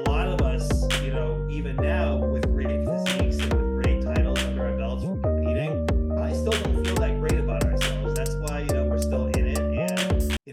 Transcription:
<<
  \new Staff \with { instrumentName = "Grand piano" } { \time 4/4 \key g \minor \tempo 4 = 139 a'8. bes'8 d''8 c''8. bes'4. | d''8 d''8 c''4 d''8 ees''8 d''4 | bes'8. c''8 ees''8 d''8. c''4. | ees''8 ees''8 d''4 ees''8 c''4 bes'8 |
a'8. bes'8 d''8 c''8. bes'4. | d''8 d''8 c''4 d''8 ees''8 d''4 | }
  \new Staff \with { instrumentName = "808-style bass" } { \clef bass \time 4/4 \key g \minor g,,8. g,,8. g,,2 bes,,16 g,,16 | d,4. d,4 fis8. d,8. | c,8. c,8 ees,16 c,2 g16 c,16 | ees,8. ees16. ees,16. ees,4.~ ees,16 ees,8. |
g,,8. g,,8. g,,2 bes,,16 g,,16 | d,4. d,4 fis8. d,8. | }
  \new DrumStaff \with { instrumentName = "Drums" } \drummode { \time 4/4 bd8. bd16 r8 bd8 hc4 r4 | r4 r8 bd8 r4 hc16 bd8 hc16 | bd8. bd16 r8 bd8 hc4 r4 | r4 r8 bd8 r4 hc16 bd8 hc16 |
<hh bd>8. <hh bd>16 r8 <hh bd>8 <hc hh>8. hh16 hh8 hh8 | hh8. hh16 r8 <hh bd>8 hh8. hh16 <hc hh>16 bd16 hho16 hc16 | }
>>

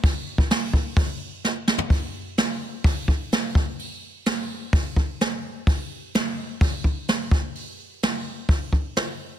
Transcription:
\new DrumStaff \with { instrumentName = "Drums" } \drummode { \time 4/4 \tempo 4 = 128 <hho bd>8. bd16 <hho sn>8 bd8 <hho bd>4 sn8 sn16 tomfh16 | <hho bd>4 <hho sn>4 <hho bd>8 bd8 <hho sn>8 bd8 | hho4 <hho sn>4 <hho bd>8 bd8 <hho sn>4 | <hho bd>4 <hho sn>4 <hho bd>8 bd8 <hho sn>8 bd8 |
hho4 <hho sn>4 <hho bd>8 bd8 <hho sn>4 | }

